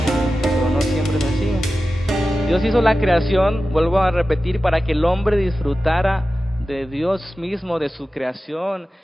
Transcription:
0.07 tonewheel organ A1, hollow-body jazz guitar D3 C4 F4 A4, kick, hi-hat pedal, ride
0.43 tonewheel organ F1, hollow-body jazz guitar F3 C4 D#4 A4, kick, ride
0.80 tonewheel organ G1, kick, hi-hat pedal, ride
1.05 ride
1.20 tonewheel organ A1, kick, ride
1.63 tonewheel organ F1, kick, hi-hat pedal, ride
2.08 tonewheel organ A#1, hollow-body jazz guitar G#3 D4 G4, kick, crash
2.38 cymbal swell

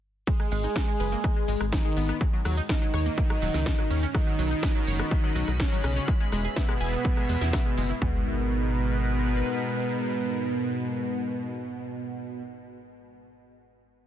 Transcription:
0.27 synth drone G#2 G#3, supersaw synth G#3, synth arpeggio sound G#3, analog synth lead G#4, kick, shaker
0.40 synth arpeggio sound G#3, cross-stick
0.52 analog synth bass G#1, synth arpeggio sound G#3, open hi-hat, shaker
0.64 synth arpeggio sound D#4, shaker
0.76 synth arpeggio sound A#4, kick, cross-stick, snare, shaker
0.88 synth arpeggio sound G#3
1.00 analog synth bass F#1, synth arpeggio sound B4, open hi-hat, shaker
1.12 synth arpeggio sound A#3, shaker
1.24 synth arpeggio sound A#3, kick, cross-stick, shaker
1.36 synth arpeggio sound G#3
1.48 analog synth bass G#1, synth arpeggio sound G#3, open hi-hat, shaker
1.61 analog synth bass G#1, synth arpeggio sound G#3, cross-stick, shaker
1.72 supersaw synth D#3, analog synth lead D#4, kick, snare, shaker
1.85 synth arpeggio sound G#3
1.97 analog synth bass G#1, synth arpeggio sound B3, open hi-hat, shaker
2.09 synth arpeggio sound B3, cross-stick, shaker
2.21 synth arpeggio sound F#3, kick, shaker
2.33 synth arpeggio sound F#3
2.45 analog synth bass D#2, synth arpeggio sound F#3, cross-stick, open hi-hat, shaker
2.57 synth arpeggio sound D#4, shaker
2.69 supersaw synth D#3, analog synth lead D#4, synth arpeggio sound A#4, kick, snare, shaker
2.82 synth arpeggio sound F#3
2.94 analog synth bass D#2, synth arpeggio sound C#5, cross-stick, open hi-hat, shaker
3.06 synth arpeggio sound A#3, shaker
3.18 synth arpeggio sound A#3, kick, shaker
3.30 synth arpeggio sound F#3, cross-stick
3.42 analog synth bass D#1, synth arpeggio sound F#3, open hi-hat, shaker
3.54 analog synth bass C#2, synth arpeggio sound F#3, snare, shaker
3.66 kick, snare, shaker
3.79 synth arpeggio sound F#3, cross-stick
3.90 analog synth bass D#2, synth arpeggio sound C#4, open hi-hat, shaker
4.03 synth arpeggio sound C#4, shaker
4.14 supersaw synth D#3, synth arpeggio sound F#3, analog synth pad C#4 F#4 D#5 B5, analog synth lead D#4, kick, cross-stick, shaker
4.27 synth arpeggio sound F#3
4.39 analog synth bass B1, synth arpeggio sound F#3, open hi-hat, shaker
4.51 synth arpeggio sound D#4, shaker
4.63 synth arpeggio sound B4, kick, cross-stick, snare, shaker
4.75 synth arpeggio sound F#3
4.87 analog synth bass F#1, synth arpeggio sound C#5, open hi-hat, shaker
4.99 synth arpeggio sound B3, cross-stick, shaker
5.11 synth arpeggio sound B3, kick, shaker
5.24 synth arpeggio sound F#3
5.36 analog synth bass B1, synth arpeggio sound F#3, open hi-hat, shaker
5.48 analog synth bass B1, synth arpeggio sound F#3, cross-stick, shaker
5.60 supersaw synth C#3, analog synth lead C#4, kick, snare, shaker
5.72 synth arpeggio sound F#3
5.84 analog synth bass B1, synth arpeggio sound C#4, cross-stick, open hi-hat, shaker
5.96 synth arpeggio sound C#4, shaker
6.08 synth arpeggio sound G#3, analog synth pad B3 G#4 E5, kick, shaker
6.20 synth arpeggio sound G#3
6.32 analog synth bass E1, synth arpeggio sound G#3, cross-stick, open hi-hat, shaker
6.45 synth arpeggio sound G#4, shaker
6.56 supersaw synth B2, analog synth lead B3, synth arpeggio sound E5, kick, snare, shaker
6.69 synth arpeggio sound G#3, cross-stick
6.81 analog synth bass E1, synth arpeggio sound G#5, open hi-hat, shaker
6.93 synth arpeggio sound B3, shaker
7.05 synth arpeggio sound B3, kick, shaker
7.17 synth arpeggio sound G#3, cross-stick
7.29 analog synth bass E2, synth arpeggio sound G#3, open hi-hat, shaker
7.41 analog synth bass E2, synth arpeggio sound E4, snare, shaker
7.53 synth arpeggio sound E5, kick, cross-stick, snare, shaker
7.66 synth arpeggio sound G#3
7.77 analog synth bass F#1, synth arpeggio sound G#3, open hi-hat, shaker
7.90 synth arpeggio sound E4, shaker
8.01 analog synth bass G#1, synth drone G#2 G#3, supersaw synth B2, synth arpeggio sound G#3, analog synth pad G#3 D#4 A#4 B4, analog synth lead B3, kick, floor tom

